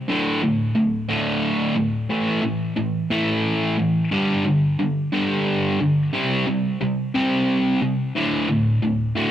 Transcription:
distorted electric guitar
0.08 D2 A2 D3
0.43 D2 A2
0.75 D2 A2
1.09 D2 A2 D3
1.76 D2 A2
2.10 A2 E3 A3
2.42 A2 E3
2.76 A2 E3
3.10 A2 E3 A3
3.79 A2 E3
4.11 G2 D3 G3
4.45 G2 D3
4.79 G2 D3
5.13 G2 D3 G3
5.80 G2 D3
6.14 C3 G3 C4
6.47 C3 G3
6.81 C3 G3
7.14 C3 G3 C4
7.81 C3 G3
8.15 D2 A2 D3
8.49 D2 A2
8.82 D2 A2
9.15 D2 A2 D3

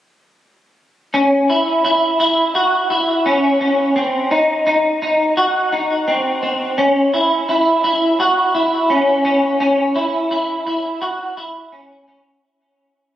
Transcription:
clean electric guitar
1.14 C#4
1.50 E4
1.85 E4
2.20 E4
2.55 F#4
2.90 E4
3.26 C#4
3.61 C#4
3.96 C4
4.31 D#4
4.67 D#4
5.02 D#4
5.37 F#4
5.72 D#4
6.08 C4
6.43 C4
6.78 C#4
7.14 E4
7.49 E4
7.84 E4
8.20 F#4
8.55 E4
8.90 C#4
9.25 C#4
9.60 C#4
9.96 E4
10.31 E4
10.67 E4
11.02 F#4
11.37 E4
11.72 C#4
12.08 C#4

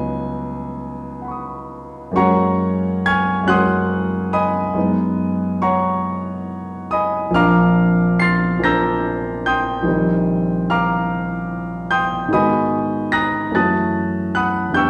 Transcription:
grand piano
Already playing: C#2 F#3 B3 C#4 D#4 D#5 G#5
1.22 F#5 B5
1.28 C#6 D#6
2.11 F#2 G#3 A#3 C#4
2.16 F#4 C#5 F#5 A#5 C#6
3.06 G#5 C#6 F6 G#6
3.43 F#2 G#3 A#3 C#4
3.48 F#4 F#5 C6 D#6 F#6
4.33 D#5 G#5 B5 D#6
4.73 F#2 G#3 B3
4.77 D#4
5.62 C#5 F#5 A#5 C#6
6.91 D#5 G#5 B5 D#6
7.31 A#1 F3 A#3 C4 F6
7.35 D4 F5 A#5 D6
8.19 C6 F6 A6 C7
8.59 A#1 F3 A#3 C4
8.64 D4 A#5 E6 G6 A#6
9.46 G5 C6 D#6 G6
9.82 A#1 D#3 G3 C4
9.87 D#4
10.70 F5 A#5 D6 F6
11.91 G5 C6 D#6 G6
12.28 G#2 D#3 G#3 B3
12.33 F#4 D#5 G#5 B5 D#6
13.12 A#5 D#6 F#6 A#6
13.51 F#2 E3 A3 C#4
13.55 F#4 A5 D#6 F#6 A6
14.35 F#5 B5 D#6 F#6
14.70 E2 E3 B3 D4
14.74 G4 G5 C#6 E6 G6

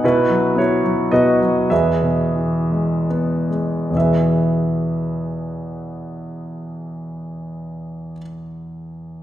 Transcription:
grand piano
0.04 B2 E4 F#4 B4
0.29 F#3
0.55 B3 E4 F#4 C#5
0.84 F#3
1.12 B2 F#4 B4 D#5
1.41 F#3
1.70 E2 G#4 B4 E5
2.02 B2
2.35 E3
2.71 G#3
3.10 B3
3.51 G#3
3.90 E2 B2
3.95 E3 B3 E5
3.99 G#4 B4

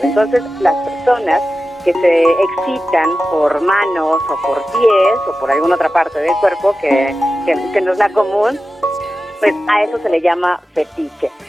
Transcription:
music box
0.03 C#4 F5
0.67 C#5 G#5
1.31 C#5 G#5
1.95 F#4 A#5
2.25 C#6
2.42 B5
2.58 C#5 F#5 A#5
2.88 B5
3.04 C#6
3.20 C#5 F#5 A#5
3.68 C#6
3.82 A#4 A#5
4.13 C#6
4.29 B5
4.44 C#5 F5 A#5
4.75 C#6
4.90 D#6
5.05 C#5 F5 C#6
5.52 C#6
5.66 B4
6.28 D#5 G#5 B5
6.91 C#4 B4 F5 A#5
7.22 G#5
7.53 F#4 F#5
8.17 A#4 C#5
8.83 A#4 C#5 C#6
9.46 D#4 A#5
9.67 F#5
9.88 A#4
10.09 D#5

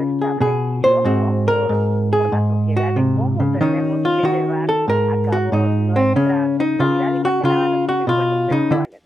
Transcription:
hollow-body jazz guitar
Already playing: C#3 C#4 F4
0.21 G#4
0.40 B2 G#4
0.84 A#2 C5
1.04 G#2 C4 F#4
1.48 A#4
1.69 G#2
2.13 G#4
2.32 G#2
2.77 F#4
2.96 C3
3.40 C#3
3.61 D#3 C#4 D#4
4.05 F4
4.23 D#3 F#4
4.69 A4
4.88 G#2 A#4
5.32 F#4
5.52 G#2 D#4
5.96 C4
6.16 C#3 C#4
6.60 D#4
6.80 C#3 F4
7.25 F#4
7.43 C#3 F4
7.89 F#4
8.07 B2 F4
8.51 C#3 D#4
8.71 D3 E4

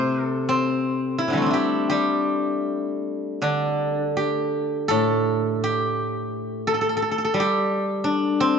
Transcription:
guzheng
Already playing: C3 E3 A3 E4 G4 A4 C5
0.25 A4
0.49 C4
1.18 E4
1.28 C3 D3
1.32 E3 G3
1.37 A3
1.42 C4
1.46 D4
1.51 E4 G4
1.90 G3 G4
3.42 D3 D4
4.17 G4
4.88 A2 A4
5.64 G4
6.67 A4
6.74 A4
6.81 A4
6.89 A4
6.97 A4
7.02 A4
7.11 A4
7.18 A4
7.25 A4
7.34 G3
7.40 G4
8.04 D4
8.40 C4

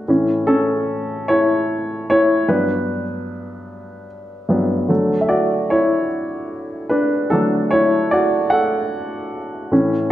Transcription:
upright piano
Already playing: A3 F#4
0.08 A2 E3 C#4
0.47 C#4 A4
1.28 E4 C#5
2.10 E4 C#5
2.48 G2 F#3 B3 D4 B4
4.49 G2 F#3 B3
4.88 D3 F#3 A3
5.21 E5
5.29 F#4 D5
5.70 E4 C#5
6.89 D4 B4
7.30 D3 F#3 A3 D4 A4
7.71 E4 C#5
8.11 F#4 D5
8.50 A4 F#5
9.72 A2 E3 C#4

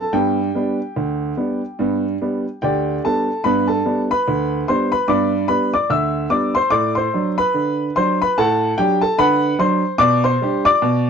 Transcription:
upright piano
Already playing: A5
0.00 A4
0.13 G2 B3 G4 G5
0.55 G3 B3 D4
0.96 D2
1.37 G3 B3 D4
1.79 G2 B3
2.21 G3 B3 D4
2.62 D2 G4 D5 G5
3.04 G3 B3 D4 A4 A5
3.44 G2 B3 B4 B5
3.68 A4 A5
3.85 G3 B3 D4
4.11 B4 B5
4.28 D2
4.68 G3 B3 D4 C5 C6
4.92 B4 B5
5.08 G2 B3 D5 B5 D6
5.48 G3 B3 D4 B4 B5
5.74 D5 D6
5.90 D2 E5 E6
6.30 G3 B3 D4 D5 D6
6.55 C5 C6
6.70 A2 D5 D6
6.95 C5 C6
7.14 F#3 D4
7.38 B4 B5
7.54 D3
7.96 F#3 D4 C5 C6
8.22 B4 B5
8.38 A2 A4 F#5 A5
8.78 F#3 D4 G4 G5
9.01 A4 A5
9.18 D3 B4 F#5 B5
9.59 F#3 D4 C5 C6
9.98 B2 D5 D6
10.24 C5 C6
10.42 G3 D4 G4
10.65 D5 D6
10.82 B2

